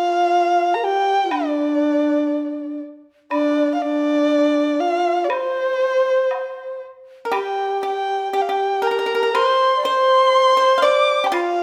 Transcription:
0.00 0.77 F4 medium
0.00 0.76 F5 loud
0.74 0.85 A#4 medium
0.74 0.85 A#5 medium
0.84 1.25 G4 medium
0.84 1.33 G5 loud
1.25 1.33 F4 soft
1.31 2.81 D4 medium
1.31 2.81 D5 medium
1.31 high woodblock medium
3.31 3.78 D4 medium
3.31 3.71 D5 loud
3.31 high woodblock medium
3.75 3.84 F5 medium
3.82 4.82 D4 medium
3.82 4.82 D5 loud
4.80 5.31 F4 medium
4.80 5.26 F5 loud
5.24 5.31 D5 medium
5.29 6.82 C5 medium
5.29 high woodblock medium
6.31 high woodblock soft
6.31 low woodblock soft
7.25 7.33 A#4 soft
7.32 7.80 G4 medium
7.32 8.30 G4 medium
7.32 7.81 G5 medium
7.32 high woodblock medium
7.83 8.30 G4 medium
7.83 8.31 G5 medium
8.32 9.34 G4 medium
8.32 8.46 G4 medium
8.32 8.43 G5 medium
8.42 8.53 F5 medium
8.49 8.82 G4 medium
8.49 8.89 G5 medium
8.82 8.90 A#4 medium
8.87 8.97 A#4 medium
8.87 9.37 A#5 medium
8.99 9.05 A#4 medium
9.06 9.13 A#4 medium
9.15 9.21 A#4 medium
9.23 9.29 A#4 medium
9.33 9.76 C5 medium
9.33 9.80 C5 medium
9.33 9.84 C6 medium
9.33 high woodblock medium
9.77 9.87 D5 medium
9.85 10.54 C5 medium
9.85 10.56 C5 medium
9.85 10.85 C6 loud
10.57 11.28 C5 loud
10.57 10.74 C5 medium
10.78 10.82 F5 medium
10.82 11.22 D5 medium
10.82 11.28 D6 loud
11.24 11.31 G4 medium
11.24 11.35 G5 medium
11.32 11.63 F4 medium
11.32 11.63 F5 medium
11.32 high woodblock medium

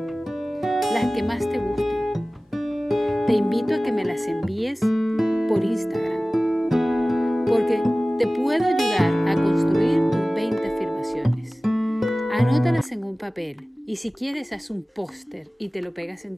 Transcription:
0.00 0.57 E3 medium
0.00 0.26 E4 soft
0.00 0.62 B4 soft
0.26 2.12 D4 soft
0.63 0.82 F#4 medium
0.82 1.39 G#4 soft
1.02 1.71 B3 soft
1.40 1.77 G#4 soft
1.78 2.12 G#4 medium
2.15 2.84 E3 medium
2.53 4.39 D4 soft
2.91 3.67 G#4 medium
3.28 3.97 B3 medium
3.68 4.03 G#4 soft
4.05 4.39 G#4 soft
4.43 5.12 F#2 medium
4.82 6.71 A3 soft
5.19 6.33 E4 medium
5.56 6.25 F#3 medium
5.95 6.66 A4 soft
6.33 6.72 E4 soft
6.71 7.39 E3 medium
6.71 7.84 B3 soft
6.71 7.08 E4 soft
6.71 7.46 G#4 soft
7.09 8.94 E4 soft
7.47 8.22 G#4 medium
7.85 8.53 B3 medium
8.23 8.59 G#4 soft
8.60 8.79 F#4 medium
8.79 8.98 G#4 soft
8.98 9.66 A2 medium
8.98 10.11 E3 medium
8.98 9.35 C#4 medium
8.98 10.11 E4 medium
8.98 9.74 A4 medium
9.36 11.21 C#4 soft
9.74 10.50 A4 medium
10.12 10.80 E3 medium
10.12 11.21 E4 medium
10.51 11.22 A4 medium
11.25 11.93 B2 medium
11.64 12.81 A3 medium
12.02 12.81 B4 medium
12.38 12.77 B2 medium
12.78 12.81 C#3 medium

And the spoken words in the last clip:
las que más te gusten. Te invito a que me las envíes por Instagram, porque te puedo ayudar a construir tus 20 afirmaciones. Anótalas en un papel y si quieres haz un póster y te lo pegas en